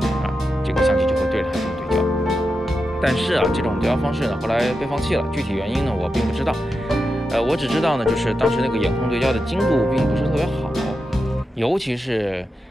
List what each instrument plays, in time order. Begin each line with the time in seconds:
Already playing: clean electric guitar C3 G3 D#4 G4, upright piano D#3 A#3 D4, ambient pad A#4 G5 C6 D#6
0.01 fingered electric bass C2, clean electric guitar A#3, snare, closed hi-hat
0.39 fingered electric bass C2, clean electric guitar D#4, closed hi-hat
0.76 fingered electric bass D2, clean electric guitar D3 A4, upright piano C4 C5, ambient pad A4 F5 D6, kick, closed hi-hat
1.15 clean electric guitar D4, closed hi-hat
1.53 clean electric guitar A4, snare, closed hi-hat
1.89 fingered electric bass D2, upright piano F3 A3 C4 A4, clean electric guitar D4, closed hi-hat
2.26 upright piano A3 A4, closed hi-hat
2.30 clean electric guitar F3
2.68 fingered electric bass D2, clean electric guitar A4, kick, closed hi-hat
3.06 fingered electric bass F2, clean electric guitar C4, snare, closed hi-hat
3.25 closed hi-hat
3.42 fingered electric bass D#2, clean electric guitar D#3, upright piano F3 G3 A#3 D4 A#4, ambient pad G4 D5 A#5, kick
3.46 closed hi-hat
3.81 fingered electric bass D#2, clean electric guitar D#3 G4, closed hi-hat
4.21 clean electric guitar D4, closed hi-hat
4.41 closed hi-hat
4.59 clean electric guitar G4, snare, closed hi-hat
4.98 fingered electric bass D#2, clean electric guitar D4, kick, closed hi-hat
5.36 clean electric guitar G3, closed hi-hat
5.75 fingered electric bass D#2, clean electric guitar G4, kick, closed hi-hat
6.14 fingered electric bass D2, clean electric guitar A#3, snare, closed hi-hat
6.33 closed hi-hat
6.51 fingered electric bass A1, clean electric guitar D4, closed hi-hat
6.72 kick
6.89 fingered electric bass A#1, clean electric guitar A#2 G4, upright piano G3 C4 D4 D5, ambient pad G4 F5, kick, closed hi-hat
7.30 clean electric guitar D4, closed hi-hat
7.50 closed hi-hat
7.68 clean electric guitar G4, snare, closed hi-hat
8.06 fingered electric bass A#1, upright piano A#3 A#4, clean electric guitar D4, closed hi-hat
8.43 clean electric guitar F3, upright piano A#3 A#4, closed hi-hat
8.84 fingered electric bass A#1, clean electric guitar G4, kick, closed hi-hat
9.22 fingered electric bass D2, clean electric guitar A#3, snare, closed hi-hat
9.59 fingered electric bass A#1, upright piano C4 C5, clean electric guitar D4, closed hi-hat
9.98 fingered electric bass C2, upright piano D#3 A#3 D4, ambient pad C5 D#6, kick, closed hi-hat
10.37 closed hi-hat
10.75 snare, closed hi-hat
11.13 fingered electric bass C2, kick, closed hi-hat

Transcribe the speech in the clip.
啊，这个相机就会对着他进行对焦。但是啊，这种对焦方式呢，后来被放弃了，具体原因呢我并不知道。呃，我只知道呢，就是当时那个眼控对焦的精度并不是特别好，尤其是